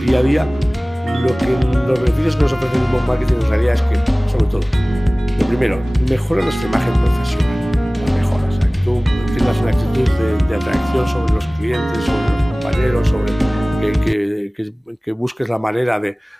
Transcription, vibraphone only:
Already playing: C#4 D#4 F4 F#4
1.07 F3 C#4 D#4 E4
1.15 F4
4.73 F#3 A#3 F4 G#4
6.39 F#3 A#3 F4 G4
6.47 G#4
7.40 F#3 A#3 D4 G#4
9.06 F#3 A#3 D4 G#4
10.06 F#3 C#4 D#4 F4
11.73 F3 C#4 D#4 G#4
12.73 G#3 C4 F#4 G#4
12.81 A4

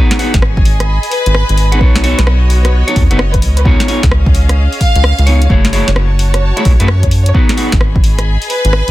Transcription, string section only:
Already playing: F#4 G#4 C#5
0.18 D#5
0.31 G#5
0.82 B5
1.81 B3
1.88 F#4 C#5
3.42 C#4
3.56 G#4
3.69 F5
5.50 F#4
5.76 C#5
6.00 A5
7.35 G#4
7.49 D#5
7.56 B5
7.93 G#5

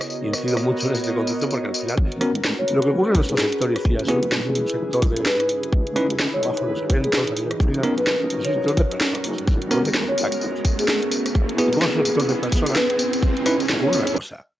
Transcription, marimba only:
2.59 C#5
3.29 G#4
3.38 G#4
4.09 B4
4.46 G#4
4.56 G#4
5.26 B4
5.40 B4
6.34 C#5
7.04 G#4
7.98 B4
8.07 B4
8.45 C#5
10.09 C#5
10.79 G#4
10.88 G#4
11.58 B4
11.96 G#4
12.05 G#4
12.75 B4
12.90 B4
13.84 C#5

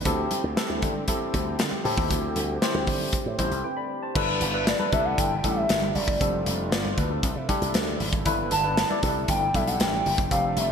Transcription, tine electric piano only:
0.05 C4 E4 G4 A4
0.56 C4 E4 G4 A4
1.08 C4 E4 G4 A4
1.84 C4 E4 G4 A4
2.61 C4 E4 G4 C5
3.38 C4 E4 G4 C5
3.64 B4 G5
3.77 D5 B5
4.03 C5 A5
4.15 D4 E4 A4 B4
4.53 D4 E4 A4 B4
4.79 D4 E4 A4 B4
4.92 D4 E4 G4 A4
5.43 D4 E4 G4 A4
6.20 C4 D4 G4 A4
6.72 F4 D5
6.98 D4 B4
7.11 C4 A4
7.49 D4 E4 G4 A4
8.25 D4 E4 A4 B4
8.64 D4 E4 A4 B4
8.90 D4 E4 A4 D5
9.03 D4 D#4 G4 A4
9.09 E4
9.54 D4 E4 G4 A4
10.31 C4 D4 G4 A4

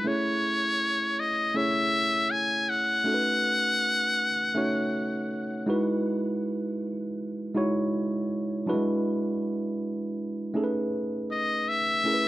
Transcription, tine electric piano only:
0.04 A3 C#4 E4 G#4 C#5
1.54 A3 C#4 E4 G#4 C#5
3.04 A3 C#4 D#4 F#4 A4
3.14 B4
4.55 A3 C#4 D#4 F#4 C#5
5.66 G#3 D#4 E4 F#4 B4
7.54 G#3 D#4 E4 F#4 C#5
8.66 F#3 D4 E4 F#4 B4
8.73 G#3
10.54 A3 C#4 D#4 G#4 A4
10.64 B4
12.04 A3 C#4 E4 G#4 A#4
12.14 B4

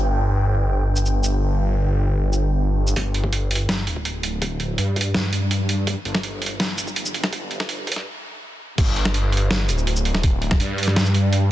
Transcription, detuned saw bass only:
Already playing: G1
2.96 G1
3.87 D1
4.78 G2
6.05 G1
7.24 C2
7.33 G1
7.87 G2
8.78 G1
9.69 D1
10.60 G2

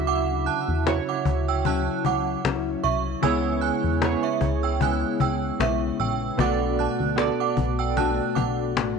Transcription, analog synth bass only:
Already playing: D2
0.68 E2
1.25 D2
2.04 C#2
2.44 C#2
2.83 C2
3.23 C#2
3.84 E2
4.41 C#2
5.20 C#2
5.59 B1
5.99 A#1
6.38 B1
7.00 D2
7.57 B1
8.36 B1
8.75 A1

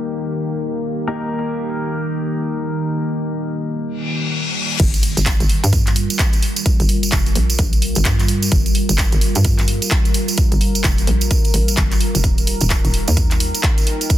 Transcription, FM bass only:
4.80 G1
5.17 G1
5.40 G1
5.64 G2
6.80 G1
7.12 F1
7.36 A#1
7.59 A#1
7.96 G1
8.05 G2
8.52 G1
8.89 G1
9.13 G1
9.36 G2
10.52 G1
10.84 F1
11.07 A#1
11.54 A1
11.77 G1
12.15 F1
12.24 D#1
12.61 D#1
12.85 D#1
13.08 D#2

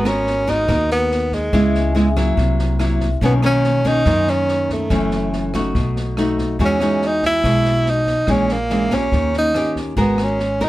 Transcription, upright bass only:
Already playing: G#1
0.69 D#2
1.53 C#2
2.37 C2
3.21 B1
4.06 F#2
4.90 F#1
5.75 B1
6.59 E2
7.43 B1
8.28 A#1
9.12 D#2
9.97 G#1

